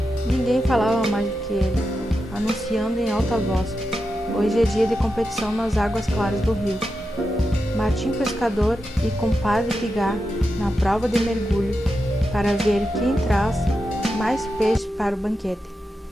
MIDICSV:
0, 0, Header, 1, 5, 480
1, 0, Start_track
1, 0, Key_signature, -2, "minor"
1, 0, Tempo, 722892
1, 199, Time_signature, 4, 2, 24, 8
1, 9811, End_track
2, 0, Start_track
2, 0, Title_t, "Vibraphone"
2, 0, Program_c, 0, 11
2, 0, Note_on_c, 0, 74, 86
2, 180, Note_off_c, 0, 74, 0
2, 215, Note_on_c, 0, 72, 82
2, 445, Note_off_c, 0, 72, 0
2, 453, Note_on_c, 0, 72, 78
2, 1139, Note_off_c, 0, 72, 0
2, 1617, Note_on_c, 0, 71, 59
2, 1645, Note_off_c, 0, 71, 0
2, 1657, Note_on_c, 0, 72, 72
2, 2139, Note_on_c, 0, 74, 90
2, 2142, Note_off_c, 0, 72, 0
2, 2582, Note_off_c, 0, 74, 0
2, 2612, Note_on_c, 0, 77, 89
2, 3059, Note_off_c, 0, 77, 0
2, 3095, Note_on_c, 0, 79, 85
2, 3540, Note_off_c, 0, 79, 0
2, 3817, Note_on_c, 0, 77, 93
2, 3921, Note_off_c, 0, 77, 0
2, 4053, Note_on_c, 0, 75, 88
2, 4733, Note_on_c, 0, 73, 59
2, 4751, Note_off_c, 0, 75, 0
2, 4764, Note_off_c, 0, 73, 0
2, 4772, Note_on_c, 0, 74, 81
2, 5012, Note_off_c, 0, 74, 0
2, 5012, Note_on_c, 0, 72, 68
2, 5459, Note_off_c, 0, 72, 0
2, 5972, Note_on_c, 0, 74, 105
2, 6118, Note_off_c, 0, 74, 0
2, 6120, Note_on_c, 0, 72, 88
2, 6361, Note_off_c, 0, 72, 0
2, 6365, Note_on_c, 0, 70, 80
2, 6450, Note_off_c, 0, 70, 0
2, 6454, Note_on_c, 0, 69, 92
2, 6693, Note_off_c, 0, 69, 0
2, 6696, Note_on_c, 0, 67, 74
2, 6826, Note_off_c, 0, 67, 0
2, 6845, Note_on_c, 0, 65, 62
2, 7060, Note_off_c, 0, 65, 0
2, 7409, Note_on_c, 0, 69, 80
2, 7648, Note_on_c, 0, 70, 74
2, 7651, Note_off_c, 0, 69, 0
2, 7886, Note_on_c, 0, 72, 95
2, 7891, Note_off_c, 0, 70, 0
2, 8035, Note_off_c, 0, 72, 0
2, 8038, Note_on_c, 0, 74, 86
2, 8127, Note_off_c, 0, 74, 0
2, 8132, Note_on_c, 0, 75, 91
2, 8349, Note_off_c, 0, 75, 0
2, 8613, Note_on_c, 0, 75, 86
2, 8851, Note_on_c, 0, 77, 93
2, 8853, Note_off_c, 0, 75, 0
2, 9092, Note_off_c, 0, 77, 0
2, 9099, Note_on_c, 0, 79, 98
2, 9313, Note_off_c, 0, 79, 0
2, 9333, Note_on_c, 0, 81, 92
2, 9721, Note_on_c, 0, 79, 103
2, 9726, Note_off_c, 0, 81, 0
2, 9808, Note_off_c, 0, 79, 0
2, 9811, End_track
3, 0, Start_track
3, 0, Title_t, "Upright piano"
3, 0, Program_c, 1, 0
3, 436, Note_on_c, 1, 55, 59
3, 439, Note_on_c, 1, 60, 57
3, 442, Note_on_c, 1, 62, 55
3, 448, Note_on_c, 1, 63, 55
3, 449, Note_on_c, 1, 70, 65
3, 736, Note_off_c, 1, 55, 0
3, 738, Note_off_c, 1, 60, 0
3, 740, Note_off_c, 1, 62, 0
3, 742, Note_off_c, 1, 63, 0
3, 743, Note_off_c, 1, 70, 0
3, 1159, Note_on_c, 1, 55, 67
3, 1162, Note_on_c, 1, 60, 62
3, 1164, Note_on_c, 1, 63, 59
3, 1166, Note_on_c, 1, 65, 63
3, 1170, Note_on_c, 1, 69, 72
3, 1458, Note_off_c, 1, 55, 0
3, 1460, Note_off_c, 1, 60, 0
3, 1461, Note_off_c, 1, 63, 0
3, 1462, Note_off_c, 1, 65, 0
3, 1464, Note_off_c, 1, 69, 0
3, 2120, Note_on_c, 1, 55, 57
3, 2123, Note_on_c, 1, 60, 55
3, 2125, Note_on_c, 1, 62, 53
3, 2128, Note_on_c, 1, 65, 55
3, 2131, Note_on_c, 1, 70, 69
3, 2304, Note_off_c, 1, 55, 0
3, 2306, Note_off_c, 1, 60, 0
3, 2307, Note_off_c, 1, 62, 0
3, 2308, Note_off_c, 1, 65, 0
3, 2310, Note_off_c, 1, 70, 0
3, 2836, Note_on_c, 1, 55, 61
3, 2838, Note_on_c, 1, 60, 55
3, 2843, Note_on_c, 1, 62, 58
3, 2845, Note_on_c, 1, 65, 59
3, 2848, Note_on_c, 1, 70, 67
3, 3023, Note_off_c, 1, 55, 0
3, 3023, Note_off_c, 1, 60, 0
3, 3026, Note_off_c, 1, 62, 0
3, 3027, Note_off_c, 1, 65, 0
3, 3028, Note_off_c, 1, 70, 0
3, 4039, Note_on_c, 1, 57, 59
3, 4041, Note_on_c, 1, 60, 55
3, 4044, Note_on_c, 1, 63, 50
3, 4049, Note_on_c, 1, 67, 57
3, 4050, Note_on_c, 1, 71, 63
3, 4224, Note_off_c, 1, 57, 0
3, 4225, Note_off_c, 1, 60, 0
3, 4226, Note_off_c, 1, 63, 0
3, 4229, Note_off_c, 1, 67, 0
3, 4229, Note_off_c, 1, 71, 0
3, 4758, Note_on_c, 1, 54, 64
3, 4759, Note_on_c, 1, 60, 58
3, 4762, Note_on_c, 1, 63, 61
3, 4765, Note_on_c, 1, 65, 58
3, 4769, Note_on_c, 1, 70, 72
3, 4943, Note_off_c, 1, 54, 0
3, 4944, Note_off_c, 1, 60, 0
3, 4945, Note_off_c, 1, 63, 0
3, 4947, Note_off_c, 1, 65, 0
3, 4949, Note_off_c, 1, 70, 0
3, 5232, Note_on_c, 1, 54, 62
3, 5234, Note_on_c, 1, 60, 54
3, 5236, Note_on_c, 1, 63, 58
3, 5241, Note_on_c, 1, 65, 53
3, 5245, Note_on_c, 1, 70, 65
3, 5535, Note_off_c, 1, 54, 0
3, 5535, Note_off_c, 1, 60, 0
3, 5537, Note_off_c, 1, 63, 0
3, 5539, Note_off_c, 1, 65, 0
3, 5541, Note_off_c, 1, 70, 0
3, 6672, Note_on_c, 1, 55, 62
3, 6677, Note_on_c, 1, 58, 58
3, 6678, Note_on_c, 1, 62, 58
3, 6682, Note_on_c, 1, 65, 55
3, 6684, Note_on_c, 1, 69, 65
3, 6861, Note_off_c, 1, 55, 0
3, 6863, Note_off_c, 1, 58, 0
3, 6863, Note_off_c, 1, 62, 0
3, 6865, Note_off_c, 1, 65, 0
3, 6867, Note_off_c, 1, 69, 0
3, 8589, Note_on_c, 1, 55, 74
3, 8591, Note_on_c, 1, 60, 67
3, 8596, Note_on_c, 1, 63, 67
3, 8598, Note_on_c, 1, 65, 65
3, 8604, Note_on_c, 1, 69, 82
3, 8779, Note_off_c, 1, 55, 0
3, 8780, Note_off_c, 1, 60, 0
3, 8783, Note_off_c, 1, 63, 0
3, 8783, Note_off_c, 1, 65, 0
3, 8786, Note_off_c, 1, 69, 0
3, 9073, Note_on_c, 1, 55, 62
3, 9076, Note_on_c, 1, 60, 57
3, 9078, Note_on_c, 1, 63, 52
3, 9082, Note_on_c, 1, 65, 60
3, 9087, Note_on_c, 1, 69, 68
3, 9375, Note_off_c, 1, 55, 0
3, 9376, Note_off_c, 1, 60, 0
3, 9378, Note_off_c, 1, 63, 0
3, 9380, Note_off_c, 1, 65, 0
3, 9382, Note_off_c, 1, 69, 0
3, 9811, End_track
4, 0, Start_track
4, 0, Title_t, "Upright bass"
4, 0, Program_c, 2, 32
4, 0, Note_on_c, 2, 37, 86
4, 163, Note_off_c, 2, 37, 0
4, 2122, Note_on_c, 2, 34, 99
4, 2447, Note_off_c, 2, 34, 0
4, 3804, Note_on_c, 2, 34, 82
4, 4004, Note_off_c, 2, 34, 0
4, 4040, Note_on_c, 2, 33, 92
4, 4366, Note_off_c, 2, 33, 0
4, 4999, Note_on_c, 2, 32, 99
4, 5200, Note_off_c, 2, 32, 0
4, 5956, Note_on_c, 2, 31, 102
4, 6284, Note_off_c, 2, 31, 0
4, 6916, Note_on_c, 2, 34, 84
4, 7119, Note_off_c, 2, 34, 0
4, 7641, Note_on_c, 2, 37, 86
4, 7842, Note_off_c, 2, 37, 0
4, 7878, Note_on_c, 2, 36, 100
4, 8204, Note_off_c, 2, 36, 0
4, 8834, Note_on_c, 2, 29, 108
4, 9037, Note_off_c, 2, 29, 0
4, 9811, End_track
5, 0, Start_track
5, 0, Title_t, "Drums"
5, 110, Note_on_c, 9, 51, 56
5, 176, Note_off_c, 9, 51, 0
5, 199, Note_on_c, 9, 36, 99
5, 200, Note_on_c, 9, 51, 70
5, 265, Note_off_c, 9, 36, 0
5, 266, Note_off_c, 9, 51, 0
5, 433, Note_on_c, 9, 36, 96
5, 499, Note_off_c, 9, 36, 0
5, 585, Note_on_c, 9, 51, 53
5, 603, Note_on_c, 9, 37, 30
5, 651, Note_off_c, 9, 51, 0
5, 670, Note_off_c, 9, 37, 0
5, 682, Note_on_c, 9, 44, 37
5, 682, Note_on_c, 9, 51, 50
5, 692, Note_on_c, 9, 37, 96
5, 748, Note_off_c, 9, 44, 0
5, 748, Note_off_c, 9, 51, 0
5, 758, Note_off_c, 9, 37, 0
5, 1071, Note_on_c, 9, 36, 77
5, 1073, Note_on_c, 9, 51, 45
5, 1137, Note_off_c, 9, 36, 0
5, 1140, Note_off_c, 9, 51, 0
5, 1158, Note_on_c, 9, 36, 80
5, 1170, Note_on_c, 9, 51, 61
5, 1224, Note_off_c, 9, 36, 0
5, 1236, Note_off_c, 9, 51, 0
5, 1402, Note_on_c, 9, 36, 88
5, 1468, Note_off_c, 9, 36, 0
5, 1563, Note_on_c, 9, 51, 55
5, 1630, Note_off_c, 9, 51, 0
5, 1641, Note_on_c, 9, 44, 44
5, 1641, Note_on_c, 9, 51, 62
5, 1656, Note_on_c, 9, 37, 106
5, 1707, Note_off_c, 9, 44, 0
5, 1707, Note_off_c, 9, 51, 0
5, 1722, Note_off_c, 9, 37, 0
5, 2033, Note_on_c, 9, 51, 56
5, 2045, Note_on_c, 9, 37, 33
5, 2100, Note_off_c, 9, 51, 0
5, 2112, Note_off_c, 9, 37, 0
5, 2121, Note_on_c, 9, 51, 70
5, 2122, Note_on_c, 9, 36, 103
5, 2187, Note_off_c, 9, 51, 0
5, 2188, Note_off_c, 9, 36, 0
5, 2356, Note_on_c, 9, 36, 96
5, 2422, Note_off_c, 9, 36, 0
5, 2505, Note_on_c, 9, 51, 54
5, 2523, Note_on_c, 9, 37, 29
5, 2571, Note_off_c, 9, 51, 0
5, 2590, Note_off_c, 9, 37, 0
5, 2599, Note_on_c, 9, 44, 38
5, 2599, Note_on_c, 9, 51, 52
5, 2609, Note_on_c, 9, 37, 90
5, 2665, Note_off_c, 9, 44, 0
5, 2665, Note_off_c, 9, 51, 0
5, 2676, Note_off_c, 9, 37, 0
5, 2993, Note_on_c, 9, 51, 46
5, 3060, Note_off_c, 9, 51, 0
5, 3078, Note_on_c, 9, 36, 79
5, 3088, Note_on_c, 9, 51, 66
5, 3144, Note_off_c, 9, 36, 0
5, 3154, Note_off_c, 9, 51, 0
5, 3322, Note_on_c, 9, 36, 84
5, 3389, Note_off_c, 9, 36, 0
5, 3481, Note_on_c, 9, 51, 53
5, 3547, Note_off_c, 9, 51, 0
5, 3558, Note_on_c, 9, 44, 44
5, 3558, Note_on_c, 9, 51, 60
5, 3573, Note_on_c, 9, 37, 113
5, 3624, Note_off_c, 9, 44, 0
5, 3624, Note_off_c, 9, 51, 0
5, 3639, Note_off_c, 9, 37, 0
5, 3804, Note_on_c, 9, 36, 76
5, 3870, Note_off_c, 9, 36, 0
5, 3950, Note_on_c, 9, 51, 54
5, 3961, Note_on_c, 9, 37, 33
5, 4016, Note_off_c, 9, 51, 0
5, 4028, Note_off_c, 9, 37, 0
5, 4039, Note_on_c, 9, 51, 68
5, 4040, Note_on_c, 9, 36, 106
5, 4105, Note_off_c, 9, 51, 0
5, 4106, Note_off_c, 9, 36, 0
5, 4274, Note_on_c, 9, 36, 93
5, 4340, Note_off_c, 9, 36, 0
5, 4424, Note_on_c, 9, 51, 55
5, 4442, Note_on_c, 9, 37, 30
5, 4490, Note_off_c, 9, 51, 0
5, 4509, Note_off_c, 9, 37, 0
5, 4519, Note_on_c, 9, 44, 38
5, 4519, Note_on_c, 9, 51, 55
5, 4529, Note_on_c, 9, 37, 94
5, 4585, Note_off_c, 9, 44, 0
5, 4585, Note_off_c, 9, 51, 0
5, 4595, Note_off_c, 9, 37, 0
5, 4909, Note_on_c, 9, 36, 82
5, 4910, Note_on_c, 9, 51, 49
5, 4975, Note_off_c, 9, 36, 0
5, 4976, Note_off_c, 9, 51, 0
5, 4995, Note_on_c, 9, 36, 77
5, 5005, Note_on_c, 9, 51, 65
5, 5062, Note_off_c, 9, 36, 0
5, 5071, Note_off_c, 9, 51, 0
5, 5239, Note_on_c, 9, 36, 81
5, 5305, Note_off_c, 9, 36, 0
5, 5397, Note_on_c, 9, 51, 54
5, 5463, Note_off_c, 9, 51, 0
5, 5473, Note_on_c, 9, 44, 41
5, 5473, Note_on_c, 9, 51, 64
5, 5488, Note_on_c, 9, 37, 107
5, 5539, Note_off_c, 9, 44, 0
5, 5539, Note_off_c, 9, 51, 0
5, 5554, Note_off_c, 9, 37, 0
5, 5720, Note_on_c, 9, 36, 74
5, 5786, Note_off_c, 9, 36, 0
5, 5864, Note_on_c, 9, 51, 59
5, 5876, Note_on_c, 9, 37, 34
5, 5931, Note_off_c, 9, 51, 0
5, 5942, Note_off_c, 9, 37, 0
5, 5952, Note_on_c, 9, 51, 71
5, 5956, Note_on_c, 9, 36, 107
5, 6018, Note_off_c, 9, 51, 0
5, 6022, Note_off_c, 9, 36, 0
5, 6190, Note_on_c, 9, 36, 95
5, 6257, Note_off_c, 9, 36, 0
5, 6338, Note_on_c, 9, 51, 52
5, 6404, Note_off_c, 9, 51, 0
5, 6436, Note_on_c, 9, 44, 40
5, 6436, Note_on_c, 9, 51, 50
5, 6446, Note_on_c, 9, 38, 101
5, 6503, Note_off_c, 9, 44, 0
5, 6503, Note_off_c, 9, 51, 0
5, 6513, Note_off_c, 9, 38, 0
5, 6830, Note_on_c, 9, 51, 51
5, 6896, Note_off_c, 9, 51, 0
5, 6914, Note_on_c, 9, 36, 77
5, 6924, Note_on_c, 9, 51, 66
5, 6981, Note_off_c, 9, 36, 0
5, 6990, Note_off_c, 9, 51, 0
5, 7159, Note_on_c, 9, 36, 91
5, 7225, Note_off_c, 9, 36, 0
5, 7318, Note_on_c, 9, 51, 53
5, 7384, Note_off_c, 9, 51, 0
5, 7392, Note_on_c, 9, 44, 42
5, 7392, Note_on_c, 9, 51, 64
5, 7407, Note_on_c, 9, 38, 116
5, 7458, Note_off_c, 9, 44, 0
5, 7458, Note_off_c, 9, 51, 0
5, 7473, Note_off_c, 9, 38, 0
5, 7640, Note_on_c, 9, 36, 81
5, 7707, Note_off_c, 9, 36, 0
5, 7785, Note_on_c, 9, 51, 54
5, 7851, Note_off_c, 9, 51, 0
5, 7874, Note_on_c, 9, 51, 69
5, 7876, Note_on_c, 9, 36, 107
5, 7940, Note_off_c, 9, 51, 0
5, 7943, Note_off_c, 9, 36, 0
5, 8111, Note_on_c, 9, 36, 97
5, 8177, Note_off_c, 9, 36, 0
5, 8258, Note_on_c, 9, 51, 56
5, 8276, Note_on_c, 9, 38, 31
5, 8324, Note_off_c, 9, 51, 0
5, 8343, Note_off_c, 9, 38, 0
5, 8355, Note_on_c, 9, 44, 40
5, 8355, Note_on_c, 9, 51, 58
5, 8366, Note_on_c, 9, 38, 102
5, 8422, Note_off_c, 9, 44, 0
5, 8422, Note_off_c, 9, 51, 0
5, 8432, Note_off_c, 9, 38, 0
5, 8745, Note_on_c, 9, 51, 48
5, 8746, Note_on_c, 9, 36, 84
5, 8812, Note_off_c, 9, 51, 0
5, 8813, Note_off_c, 9, 36, 0
5, 8833, Note_on_c, 9, 36, 83
5, 8841, Note_on_c, 9, 51, 62
5, 8899, Note_off_c, 9, 36, 0
5, 8907, Note_off_c, 9, 51, 0
5, 9077, Note_on_c, 9, 36, 85
5, 9143, Note_off_c, 9, 36, 0
5, 9235, Note_on_c, 9, 51, 56
5, 9301, Note_off_c, 9, 51, 0
5, 9313, Note_on_c, 9, 44, 45
5, 9313, Note_on_c, 9, 51, 66
5, 9328, Note_on_c, 9, 38, 118
5, 9379, Note_off_c, 9, 44, 0
5, 9379, Note_off_c, 9, 51, 0
5, 9394, Note_off_c, 9, 38, 0
5, 9703, Note_on_c, 9, 51, 60
5, 9769, Note_off_c, 9, 51, 0
5, 9811, End_track
0, 0, End_of_file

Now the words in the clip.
Ninguém falava mais do que ele, anunciando em alta voz: Hoje é dia de competição nas águas claras do rio. Martim Pescador e compadre Bigar na prova de mergulho para ver quem traz mais peixe para o banquete.